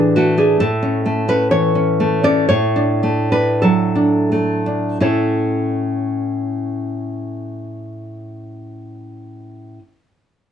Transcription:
0.00 0.56 A2 medium
0.00 0.60 E3 soft
0.00 0.15 A3 soft
0.00 0.36 D4 soft
0.00 0.14 G#4 medium
0.16 0.60 A3 soft
0.16 0.38 F#4 medium
0.38 0.60 D4 soft
0.38 0.60 G#4 medium
0.60 2.46 A2 medium
0.60 1.25 A4 medium
0.83 1.27 C#4 soft
1.06 1.99 A3 soft
1.28 1.74 C#4 soft
1.28 1.51 B4 medium
1.51 2.50 E3 soft
1.51 2.21 C#5 medium
1.75 2.22 C#4 soft
2.00 2.50 A3 soft
2.23 2.49 C#4 soft
2.23 2.48 D5 medium
2.49 4.97 A2 medium
2.49 3.28 C#5 medium
2.76 3.31 D4 soft
3.03 4.31 A3 soft
3.32 3.94 D4 soft
3.32 3.63 B4 medium
3.62 5.01 F#3 soft
3.62 4.28 A4 medium
3.95 4.65 D4 soft
4.32 5.01 A3 soft
4.66 5.01 D4 soft
5.00 9.78 A2 soft
5.00 9.79 C#4 soft
5.00 9.78 E4 soft
5.00 9.79 A4 soft
5.00 9.79 C#5 soft

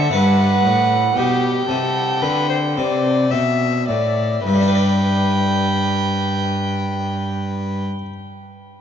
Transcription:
0.00 0.10 D3 soft
0.00 0.13 D3 medium
0.00 0.12 A4 medium
0.00 0.10 C5 soft
0.00 0.14 E5 medium
0.11 0.63 G2 medium
0.11 0.61 G2 soft
0.11 4.41 D4 soft
0.11 4.42 B4 soft
0.11 1.04 B4 medium
0.11 1.18 F#5 medium
0.65 1.15 A2 soft
0.65 1.12 A2 soft
1.16 1.68 B2 medium
1.16 1.65 B2 soft
1.16 1.65 G4 medium
1.16 3.33 G5 medium
1.69 2.24 C3 soft
1.69 2.19 C3 soft
1.69 2.23 A4 medium
2.22 2.73 D3 soft
2.22 2.79 D3 medium
2.22 2.49 B4 medium
2.49 2.57 C5 medium
2.76 3.32 C3 medium
2.76 3.29 C3 soft
2.76 3.33 D5 medium
3.31 3.85 B2 soft
3.31 3.91 B2 soft
3.31 3.88 E5 medium
3.89 4.42 A2 soft
3.89 4.45 A2 soft
3.89 4.45 D5 medium
4.46 7.84 G2 medium
4.46 7.84 G2 soft
4.46 7.84 B4 medium
4.46 7.83 G5 medium
4.54 7.91 G3 soft
4.61 7.99 D4 soft
4.68 8.05 B4 soft
4.75 8.13 D5 soft

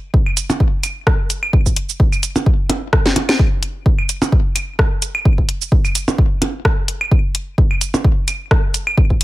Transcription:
0.14 kick loud
0.26 claves medium
0.37 closed hi-hat medium
0.37 cabasa medium
0.50 percussion blips medium
0.50 cabasa soft
0.60 kick loud
0.83 closed hi-hat medium
0.83 cabasa soft
0.83 claves medium
1.07 kick loud
1.07 cross-stick loud
1.30 closed hi-hat medium
1.30 cabasa soft
1.43 claves medium
1.53 kick loud
1.66 kick medium
1.66 cabasa medium
1.76 closed hi-hat medium
1.89 cabasa medium
2.00 kick loud
2.12 cabasa soft
2.12 claves medium
2.23 closed hi-hat medium
2.23 cabasa medium
2.36 percussion blips medium
2.36 cabasa soft
2.46 kick loud
2.70 closed hi-hat medium
2.70 percussion blips medium
2.93 kick loud
2.93 cross-stick loud
3.06 snare medium
3.16 closed hi-hat medium
3.16 percussion blips medium
3.29 snare loud
3.29 claves medium
3.39 kick loud
3.63 closed hi-hat medium
3.86 kick loud
3.99 claves medium
4.09 closed hi-hat medium
4.09 cabasa medium
4.22 percussion blips medium
4.22 cabasa soft
4.32 kick loud
4.55 closed hi-hat medium
4.55 cabasa soft
4.55 claves medium
4.79 kick loud
4.79 cross-stick loud
5.02 closed hi-hat medium
5.02 cabasa soft
5.15 claves medium
5.25 kick loud
5.38 kick medium
5.49 closed hi-hat medium
5.62 cabasa soft
5.72 kick loud
5.85 cabasa soft
5.85 claves medium
5.95 closed hi-hat loud
5.95 cabasa soft
6.08 percussion blips medium
6.08 cabasa soft
6.18 kick loud
6.42 closed hi-hat medium
6.42 percussion blips medium
6.65 kick loud
6.65 cross-stick loud
6.88 closed hi-hat medium
7.01 claves medium
7.11 kick loud
7.35 closed hi-hat medium
7.58 kick loud
7.71 claves medium
7.81 closed hi-hat loud
7.81 cabasa soft
7.94 percussion blips medium
7.94 cabasa soft
8.04 kick loud
8.28 closed hi-hat medium
8.28 cabasa soft
8.28 claves medium
8.51 kick loud
8.51 cross-stick loud
8.74 closed hi-hat medium
8.74 cabasa soft
8.87 claves medium
8.98 kick loud
9.10 kick medium
9.21 closed hi-hat medium

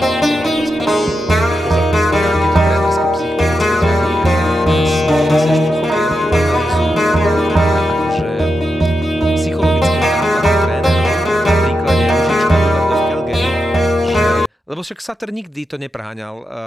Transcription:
0.00 2.53 D#2 medium
0.00 2.54 A#2 medium
0.00 0.21 C4 medium
0.00 tabla tin medium
0.22 0.44 D4 medium
0.44 0.64 D#4 medium
0.44 tabla tin medium
0.66 0.79 D#4 soft
0.80 0.86 A#3 medium
0.87 1.30 G#3 medium
0.87 1.06 D#4 soft
0.87 tabla na medium
1.08 tabla ke medium
1.29 1.92 A#3 medium
1.29 tabla tin medium
1.29 tabla ge medium
1.50 1.69 D#4 soft
1.50 tabla na soft
1.71 1.91 D#4 soft
1.71 tabla na medium
1.71 tabla ge medium
1.92 2.12 G#3 medium
1.92 tabla ge soft
2.11 2.54 G3 medium
2.11 2.31 D#4 soft
2.11 tabla na medium
2.11 tabla ge medium
2.33 2.53 D#4 soft
2.33 tabla ge soft
2.55 7.54 D#2 medium
2.55 7.54 A#2 medium
2.55 3.14 G3 medium
2.55 tabla na loud
2.55 tabla ge loud
2.97 tabla na medium
3.19 3.38 D#4 soft
3.39 3.60 A#3 medium
3.39 tabla tin medium
3.39 tabla ge medium
3.60 3.81 G#3 medium
3.82 4.24 G3 medium
3.82 tabla tin medium
3.82 tabla ge medium
4.03 4.22 D#4 soft
4.24 4.63 F3 medium
4.24 tabla tin medium
4.24 tabla ge medium
4.44 4.63 D#4 soft
4.66 5.08 D#3 medium
4.66 tabla na medium
4.66 tabla ge medium
4.86 5.05 D#4 soft
4.86 tabla ge medium
5.07 5.29 D3 medium
5.07 tabla tin medium
5.30 5.67 D#3 medium
5.49 5.68 D#4 soft
5.49 tabla tin medium
5.70 5.89 D#4 soft
5.70 tabla na medium
5.84 5.90 A#3 medium
5.90 6.32 G#3 medium
5.90 tabla na medium
6.11 6.30 D#4 soft
6.11 tabla ke medium
6.32 6.96 A#3 medium
6.32 tabla tin medium
6.32 tabla ge medium
6.52 6.72 D#4 soft
6.52 tabla na medium
6.72 6.93 D#4 soft
6.72 tabla na medium
6.72 tabla ge medium
6.93 7.14 G#3 medium
6.93 tabla ge soft
7.14 7.49 G3 medium
7.14 tabla na medium
7.14 tabla ge medium
7.35 7.55 D#4 soft
7.35 tabla te medium
7.50 7.56 G#3 medium
7.55 12.47 D#2 medium
7.55 12.47 A#2 medium
7.55 8.14 G3 medium
7.55 tabla na loud
7.55 tabla ge medium
7.75 7.95 D#4 soft
7.98 8.17 D#4 soft
7.98 tabla te medium
8.08 tabla te medium
8.19 tabla ke medium
8.29 tabla te medium
8.39 8.58 D#4 soft
8.39 tabla tin medium
8.39 tabla ge medium
8.61 8.79 D#4 soft
8.80 8.99 D#4 soft
8.80 tabla tin medium
8.80 tabla ge medium
9.02 9.19 D#4 soft
9.21 9.40 D#4 soft
9.21 tabla tin medium
9.21 tabla ge medium
9.62 9.81 D#4 soft
9.62 tabla na medium
9.62 tabla ge medium
9.82 10.04 C4 medium
9.82 tabla tin medium
9.82 tabla ge medium
10.02 10.22 A#3 medium
10.02 tabla na medium
10.22 10.43 G#3 medium
10.22 tabla te medium
10.43 10.63 G3 medium
10.43 tabla na loud
10.43 tabla ge medium
10.84 11.06 C4 loud
10.84 tabla tin medium
10.84 tabla ge medium
11.05 11.25 A#3 medium
11.05 tabla na medium
11.25 11.45 G#3 medium
11.25 tabla te medium
11.45 11.66 G3 medium
11.45 tabla na medium
11.45 tabla ge medium
11.87 12.09 C4 medium
11.87 tabla tin medium
11.87 tabla ge medium
12.09 12.28 A#3 medium
12.09 tabla na medium
12.29 12.49 G#3 medium
12.29 tabla te medium
12.48 14.46 D#2 medium
12.48 14.46 A#2 medium
12.48 13.08 G3 medium
12.48 12.70 D#4 soft
12.48 tabla na loud
12.48 tabla ge medium
12.92 13.11 D#4 soft
12.92 tabla na medium
13.33 13.75 C4 medium
13.33 tabla tin medium
13.33 tabla ge medium
13.54 tabla na medium
13.74 14.07 A#3 medium
13.74 tabla tin medium
13.74 tabla ge medium
14.08 14.14 A#3 medium
14.14 14.46 G#3 medium
14.14 tabla tin medium
14.14 tabla ge medium
14.36 14.46 D#4 soft

